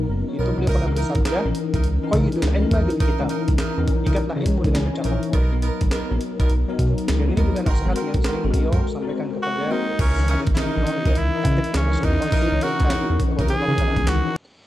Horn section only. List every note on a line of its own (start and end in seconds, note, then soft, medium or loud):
0.39 0.58 B3 medium
0.39 0.58 D#4 medium
0.39 0.58 A#4 medium
0.67 0.87 D#4 medium
0.67 0.87 E4 medium
0.67 0.88 A#4 loud
0.97 1.16 D#4 medium
0.97 1.17 E4 medium
0.97 1.17 A#4 medium
1.26 1.46 D#4 medium
1.26 1.46 E4 medium
1.26 1.46 A#4 medium
1.74 1.86 D#4 medium
1.74 1.86 E4 medium
1.74 1.86 A#4 medium
2.71 2.91 D#4 medium
2.71 2.91 E4 medium
2.71 2.91 A#4 medium
3.00 3.20 D#4 medium
3.00 3.20 E4 medium
3.00 3.21 A#4 loud
3.29 3.49 D#4 medium
3.29 3.50 E4 medium
3.29 3.50 A#4 medium
3.59 3.79 D#4 medium
3.59 3.79 E4 medium
3.59 3.79 A#4 medium
4.06 4.19 D#4 medium
4.06 4.19 E4 medium
4.06 4.19 A#4 medium
5.04 5.24 D#4 medium
5.04 5.24 E4 medium
5.04 5.24 A#4 medium
5.33 5.53 B3 loud
5.33 5.53 D#4 medium
5.33 5.53 A#4 loud
5.62 5.82 B3 medium
5.62 5.83 D#4 medium
5.62 5.83 A#4 medium
5.91 6.11 B3 medium
5.91 6.12 D#4 medium
5.91 6.12 A#4 medium
6.39 6.52 B3 medium
6.39 6.52 D#4 medium
6.39 6.52 A#4 medium
7.37 7.57 B3 medium
7.37 7.57 D#4 medium
7.37 7.57 A#4 medium
7.66 7.86 C4 loud
7.66 7.86 F#4 medium
7.66 7.86 A#4 loud
7.95 8.15 C4 medium
7.95 8.15 F#4 medium
7.95 8.15 A#4 medium
8.24 8.44 C4 medium
8.24 8.45 F#4 medium
8.24 8.45 A#4 medium
8.72 8.85 C4 medium
8.72 8.85 F#4 medium
8.72 8.85 A#4 medium
9.70 9.90 C4 medium
9.70 9.90 F#4 medium
9.70 9.90 A#4 medium
9.99 10.19 D#4 medium
9.99 10.19 E4 medium
9.99 10.19 A#4 loud
10.28 10.48 D#4 medium
10.28 10.48 E4 medium
10.28 10.49 A#4 medium
10.57 10.77 D#4 medium
10.57 10.78 E4 medium
10.57 10.78 A#4 medium
11.05 11.18 D#4 medium
11.05 11.18 E4 medium
11.05 11.18 A#4 medium
12.03 12.23 D#4 medium
12.03 12.23 E4 medium
12.03 12.23 A#4 medium
12.32 12.52 D#4 medium
12.32 12.52 E4 medium
12.32 12.52 A#4 loud
12.61 12.81 D#4 medium
12.61 12.82 E4 medium
12.61 12.82 A#4 medium
12.91 13.11 D#4 medium
12.91 13.11 E4 medium
12.91 13.11 A#4 medium
13.38 13.51 D#4 medium
13.38 13.51 E4 medium
13.38 13.51 A#4 medium